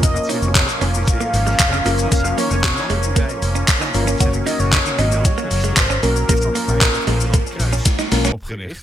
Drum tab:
HH |x-o-x-o-x-o-x-o-|x-o-x-o-x-o-x-o-|x-o-x-o-x-o-x-o-|x-o-x-o-x-o-x-o-|
SH |xxxxxxxxxxxxxxxx|xxxxxxxxxxxxxxxx|xxxxxxxxxxxxxxxx|xxxxxxxxxxxxxxxx|
CP |----x-------x---|----x-------x---|----x-------x---|----x-----------|
SD |----------------|----------------|----------------|------------oooo|
BD |o---o---o---o---|o---o---o---o---|o---o---o---o---|o---o---o---o---|